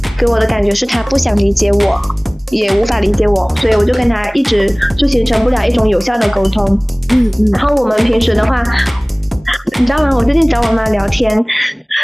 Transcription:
Already playing: analog synth bass F1
0.05 kick, clap, closed hi-hat, tambourine
0.19 tambourine
0.27 analog synth bass C2, closed hi-hat, tambourine
0.41 closed hi-hat, tambourine
0.49 analog synth bass C2, kick, closed hi-hat, tambourine
0.63 tambourine
0.71 cross-stick, closed hi-hat, tambourine
0.85 tambourine
0.93 kick, clap, closed hi-hat, tambourine
1.07 cross-stick, tambourine
1.15 analog synth bass E2, closed hi-hat, tambourine
1.29 analog synth bass C2, closed hi-hat, tambourine
1.37 kick, closed hi-hat, tambourine
1.51 tambourine
1.59 analog synth bass C2, closed hi-hat, tambourine
1.73 closed hi-hat, tambourine
1.81 kick, clap, closed hi-hat, tambourine
1.95 tambourine
2.03 analog synth bass G#1, closed hi-hat, tambourine
2.17 closed hi-hat, tambourine
2.26 analog synth bass G#1, kick, closed hi-hat, tambourine
2.39 tambourine
2.48 cross-stick, closed hi-hat, tambourine
2.61 cross-stick, tambourine
2.70 kick, clap, closed hi-hat, tambourine
2.83 cross-stick, tambourine
2.92 analog synth bass C2, closed hi-hat, tambourine, claves
3.05 analog synth bass G#1, closed hi-hat, tambourine
3.14 kick, closed hi-hat, tambourine
3.27 tambourine
3.36 analog synth bass C2, closed hi-hat, tambourine
3.50 analog synth bass D#2, closed hi-hat, tambourine
3.58 kick, clap, closed hi-hat, tambourine
3.72 snare, tambourine
3.80 kick, closed hi-hat, tambourine
3.94 snare, closed hi-hat, tambourine
4.02 analog synth bass F1, kick, closed hi-hat, tambourine
4.16 tambourine
4.24 cross-stick, closed hi-hat, tambourine
4.38 tambourine
4.46 kick, clap, closed hi-hat, tambourine
4.60 cross-stick, tambourine
4.68 analog synth bass A1, closed hi-hat, tambourine
4.82 analog synth bass F1, closed hi-hat, tambourine
4.90 kick, closed hi-hat, tambourine
5.04 tambourine
5.12 analog synth bass F1, closed hi-hat, tambourine
5.26 closed hi-hat, tambourine
5.34 kick, clap, closed hi-hat, tambourine
5.48 tambourine
5.56 analog synth bass C2, closed hi-hat, tambourine
5.70 closed hi-hat, tambourine
5.78 analog synth bass F1, kick, closed hi-hat, tambourine
5.92 tambourine
6.01 cross-stick, closed hi-hat, tambourine
6.14 cross-stick, tambourine
6.23 kick, clap, closed hi-hat, tambourine
6.36 cross-stick, tambourine
6.45 analog synth bass A1, closed hi-hat, tambourine, claves
6.58 analog synth bass F1, closed hi-hat, tambourine
6.67 kick, closed hi-hat, tambourine
6.81 tambourine
6.89 analog synth bass F1, closed hi-hat, tambourine
7.03 closed hi-hat, tambourine
7.11 kick, clap, closed hi-hat, tambourine
7.25 tambourine
7.33 analog synth bass C2, closed hi-hat, tambourine
7.47 closed hi-hat, tambourine
7.55 analog synth bass C2, kick, closed hi-hat, tambourine
7.69 tambourine
7.77 cross-stick, closed hi-hat, tambourine
7.91 tambourine
7.99 kick, clap, closed hi-hat, tambourine
8.13 cross-stick, tambourine
8.21 analog synth bass E2, closed hi-hat, tambourine
8.35 analog synth bass C2, closed hi-hat, tambourine
8.43 kick, closed hi-hat, tambourine
8.57 tambourine
8.65 analog synth bass C2, closed hi-hat, tambourine
8.79 closed hi-hat, tambourine
8.87 kick, clap, closed hi-hat, tambourine
9.01 tambourine
9.09 analog synth bass G#1, closed hi-hat, tambourine
9.23 closed hi-hat, tambourine
9.31 analog synth bass G#1, kick, closed hi-hat, tambourine
9.45 tambourine
9.53 cross-stick, closed hi-hat, tambourine
9.67 cross-stick, tambourine
9.75 kick, clap, closed hi-hat, tambourine
9.89 cross-stick, tambourine
9.98 analog synth bass C2, closed hi-hat, tambourine, claves
10.11 analog synth bass G#1, closed hi-hat, tambourine
10.20 kick, closed hi-hat, tambourine
10.33 tambourine
10.42 closed hi-hat, tambourine
10.55 analog synth bass D#1, closed hi-hat, tambourine
10.64 kick, clap, closed hi-hat, tambourine
10.77 tambourine
10.86 kick, closed hi-hat, tambourine
11.00 analog synth bass G#1, closed hi-hat, tambourine
11.08 analog synth bass F1, kick, closed hi-hat, tambourine
11.22 tambourine
11.30 cross-stick, closed hi-hat, tambourine

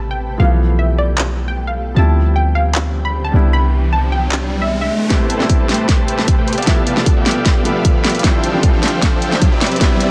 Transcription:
Already playing: 808-style bass A1, ambient pad C3 A3 G4 B4, felt piano G3 B3 C4 E4
0.11 synth pluck G5
0.38 808-style bass B1, felt piano E3 F3 A3 B3, ambient pad G3 A3 B3, synth pluck F5
0.79 synth pluck E5
0.98 synth pluck D5
1.18 clap
1.48 synth pluck G5
1.67 synth pluck F5
1.94 808-style bass D2, ambient pad D3 C4 G4, felt piano F3 G3 C4 E4, synth pluck A5, riser
2.36 synth pluck G5
2.55 synth pluck F5
2.75 clap
3.05 synth pluck B5
3.25 synth pluck A5
3.32 808-style bass C2, ambient pad C3 E3 B3 D4, felt piano G3 B3 D4
3.36 felt piano E4
3.53 synth pluck B5
3.93 synth pluck A5
4.12 synth pluck G5
4.32 clap
4.62 synth pluck E5
4.81 synth pluck E5
5.09 ambient pad C3 A3 G4, felt piano G3 B3 C4 E4, supersaw synth A3 G4 B4 C5 A5, kick, snare, closed hi-hat, riser
5.30 closed hi-hat
5.38 felt piano G3 C4 E4, snare
5.49 kick, closed hi-hat
5.60 supersaw synth A3 G4 B4 C5 A5
5.69 snare, closed hi-hat
5.74 closed hi-hat
5.89 kick, snare, closed hi-hat
6.08 closed hi-hat
6.18 snare
6.28 kick, closed hi-hat
6.38 supersaw synth A3 G4 B4 C5 G5
6.48 closed hi-hat
6.53 closed hi-hat
6.58 supersaw synth B3 G4 D5 E5 F5 A5, closed hi-hat
6.62 felt piano F3, closed hi-hat
6.67 ambient pad B2 F3, felt piano A3 B3 E4, kick, snare, closed hi-hat
6.87 closed hi-hat
6.95 felt piano F3 A3 B3, snare
7.06 kick, closed hi-hat
7.17 supersaw synth B3 G4 D5 E5 F5 G5
7.26 snare, closed hi-hat
7.31 closed hi-hat
7.45 kick, snare, closed hi-hat
7.63 felt piano F3 A3 B3, supersaw synth B3 G4 D5 E5 F5 B5, closed hi-hat
7.85 kick, closed hi-hat
8.04 snare, closed hi-hat
8.10 closed hi-hat
8.15 closed hi-hat
8.19 felt piano F3, closed hi-hat
8.24 felt piano G3 C4 E4, ambient pad D4 G4, supersaw synth D4 A4 C5 E5 F5 G5, kick, snare, closed hi-hat
8.44 closed hi-hat
8.52 felt piano F3 G3 C4
8.63 kick, closed hi-hat
8.73 supersaw synth D4 A4 C5 E5 F5 G5
8.83 snare, closed hi-hat
8.88 closed hi-hat
9.02 kick, snare, closed hi-hat
9.22 closed hi-hat
9.32 snare
9.42 kick, closed hi-hat
9.52 supersaw synth C4 G4 B4 D5 E5
9.61 ambient pad E3 D4 G4 B5, snare, closed hi-hat
9.66 closed hi-hat
9.71 supersaw synth C4 G4 B4 D5 E5, closed hi-hat
9.76 felt piano G3, closed hi-hat
9.80 felt piano B3 D4 E4, kick, snare, closed hi-hat
10.00 closed hi-hat

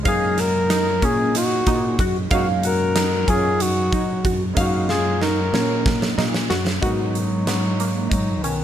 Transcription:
0.03 fretless electric bass F#2, grand piano G#3 A#3 C#4 D#4, clean electric guitar D#4, synth arpeggio sound F5, kick, closed hi-hat
0.08 bass clarinet G#4
0.38 clean electric guitar F#4, bass clarinet A#4, snare, closed hi-hat
0.70 synth arpeggio sound D#4, snare, closed hi-hat
1.02 fretless electric bass A#2, synth arpeggio sound C#4, clean electric guitar F4, bass clarinet G#4, kick, closed hi-hat
1.35 clean electric guitar D#4, bass clarinet F#4, snare, closed hi-hat
1.67 fretless electric bass A#2, synth arpeggio sound D#4, kick, closed hi-hat
1.99 fretless electric bass F#2, synth arpeggio sound F#4, kick, closed hi-hat
2.30 fretless electric bass F#2, grand piano G#3 A#3 C#4, clean electric guitar D#4, synth arpeggio sound F5, kick, closed hi-hat
2.34 grand piano D#4, bass clarinet F#4
2.63 clean electric guitar F#4, bass clarinet A#4, closed hi-hat
2.96 synth arpeggio sound D#4, snare, closed hi-hat
3.28 fretless electric bass F#2, synth arpeggio sound C#4, clean electric guitar F4, bass clarinet G#4, kick, closed hi-hat
3.60 clean electric guitar D#4, bass clarinet F#4, closed hi-hat
3.92 fretless electric bass F#3, synth arpeggio sound D#4, kick, closed hi-hat
4.25 fretless electric bass F#2, synth arpeggio sound F#4, kick, closed hi-hat
4.54 fretless electric bass F#2, grand piano G#3 A#3 C#4, clean electric guitar D#4, synth arpeggio sound F5, kick, closed hi-hat
4.58 grand piano D#4, bass clarinet F#4
4.89 clean electric guitar F4, bass clarinet G#4, snare
5.21 synth arpeggio sound D#4, clean electric guitar F#4, bass clarinet A#4, snare
5.53 fretless electric bass A#2, synth arpeggio sound C#4, snare
5.86 kick, snare
6.02 snare
6.18 fretless electric bass A#2, synth arpeggio sound D#4, snare
6.34 snare
6.50 fretless electric bass F#2, synth arpeggio sound F#4, snare
6.67 snare
6.81 fretless electric bass G#2, bass clarinet F#3, grand piano G#3 B3 D#4 A#4, clean electric guitar D#4, synth arpeggio sound F#4, kick, closed hi-hat
7.15 closed hi-hat
7.47 synth arpeggio sound B3, snare, closed hi-hat
7.80 synth arpeggio sound A#3, closed hi-hat
8.10 fretless electric bass G#2, bass clarinet F#3, clean electric guitar D#4, kick, closed hi-hat
8.42 fretless electric bass B1, bass clarinet D#3, clean electric guitar B3, synth arpeggio sound C#4, closed hi-hat

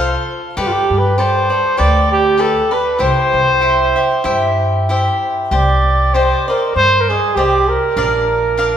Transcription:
Already playing: upright bass C2, cavaquinho F4 A4 C5, trumpet A4
0.00 cavaquinho F5
0.57 upright bass G2, cavaquinho G4 A4 B4 D5, trumpet G4
0.67 trumpet F4
0.73 trumpet G4
0.90 upright bass G2
0.98 trumpet B4
1.18 cavaquinho G4 A4 D5, trumpet C5
1.50 cavaquinho A4 D5
1.77 upright bass D2, cavaquinho G4 A4 B4 D5, trumpet D5
2.12 trumpet G4
2.37 cavaquinho G4 A4 B4 D5, trumpet A4
2.71 cavaquinho A4 B4 D5, trumpet B4
2.99 upright bass C2, cavaquinho E4 G4 C5 E5, trumpet C5
3.33 upright bass C2
3.61 cavaquinho E4 G4 C5 E5
3.96 cavaquinho G4 C5 E5
4.24 upright bass G2, cavaquinho E4 G4 C5 E5
4.89 cavaquinho E4 G4 C5 E5
5.51 upright bass C2, cavaquinho G4 C5 D5, trumpet D5
6.14 cavaquinho G4 C5 D5 D#5, trumpet C5
6.48 trumpet A#4, cavaquinho C5 D5 D#5
6.76 upright bass G2, trumpet C5
7.01 trumpet A#4
7.09 trumpet G#4, cavaquinho C5 D5 D#5
7.35 upright bass C2, trumpet G4, cavaquinho G4 C5 D5 D#5
7.68 trumpet A#4
7.96 upright bass A#1, cavaquinho D4 A#4 D5 F5
8.57 cavaquinho D4 A#4 D5 F5

